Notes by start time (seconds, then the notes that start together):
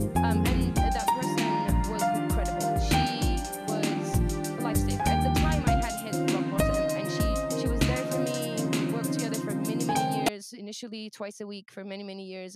Already playing: D#3 F3 G#3 A#3 C4 F4 G4
0.01 shaker
0.15 F2 G#5, shaker
0.30 D#3 G#3 A#3 G#4, shaker
0.46 kick, snare, shaker
0.61 shaker
0.75 D#2 D#3 G3 D4 F4 G5, kick, open hi-hat, shaker
0.92 open hi-hat, shaker
0.99 open hi-hat
1.07 A#5, shaker
1.21 D#3 G3 D4 F4, open hi-hat, shaker
1.38 snare, open hi-hat, shaker
1.67 A#1 D#3 G3 D4 F4, kick, shaker
1.84 open hi-hat, shaker
1.99 F5, open hi-hat, shaker
2.13 D#3 G3 D4 F4, shaker
2.30 kick, open hi-hat, shaker
2.45 open hi-hat, shaker
2.59 D#3 G3 D4 A#4 F5, open hi-hat, shaker
2.76 kick, shaker
2.91 D#2 G5, snare, shaker
3.06 open hi-hat, shaker
3.21 D#3 G3 D4 F4 G4, kick, open hi-hat, shaker
3.37 open hi-hat, shaker
3.45 open hi-hat
3.53 shaker
3.68 D#3 G3 D4 F4, open hi-hat, shaker
3.83 snare, open hi-hat, shaker
4.13 A#1 D#3 G3 D4 F4, kick, shaker
4.29 open hi-hat, shaker
4.44 open hi-hat, shaker
4.59 D#3 G3 D4 F4, shaker
4.75 G2, kick, open hi-hat, shaker
4.90 open hi-hat, shaker
5.00 G#5
5.05 D#2 D#3 G3 D4 A#4 G5, open hi-hat, shaker
5.21 shaker
5.36 kick, snare, shaker
5.52 open hi-hat, shaker
5.66 C#2 C#3 D#3 F3 C4 C#4 D#4 F4 C5 F5, kick, open hi-hat, shaker
5.82 open hi-hat, shaker
5.90 open hi-hat
5.98 shaker
6.12 D#3 C4 C#4 F4, open hi-hat, shaker
6.28 snare, open hi-hat, shaker
6.58 G#1 D#3 C4 C#4 D#4 D#5, kick, shaker
6.74 open hi-hat, shaker
6.89 open hi-hat, shaker
7.04 D#3 C4 C#4 F4, shaker
7.20 kick, open hi-hat, shaker
7.36 open hi-hat, shaker
7.50 D#3 C4 C#4 A#4, open hi-hat, shaker
7.66 kick, shaker
7.81 C#2, snare, shaker
7.96 open hi-hat, shaker
8.11 D#3 C4 C#4 F4, open hi-hat, shaker
8.27 open hi-hat, shaker
8.34 open hi-hat
8.42 shaker
8.57 D#3 C4 C#4 F4, open hi-hat, shaker
8.73 snare, open hi-hat, shaker
8.89 shaker
9.04 D#3 C4 C#4 D#4, open hi-hat, shaker
9.19 open hi-hat, shaker
9.34 open hi-hat, shaker
9.50 D#3 C4 C#4 F4, shaker
9.65 open hi-hat, shaker
9.80 open hi-hat, shaker
9.89 G#5
9.95 D#3 C4 C#4 A#4 G5, open hi-hat, shaker
10.12 shaker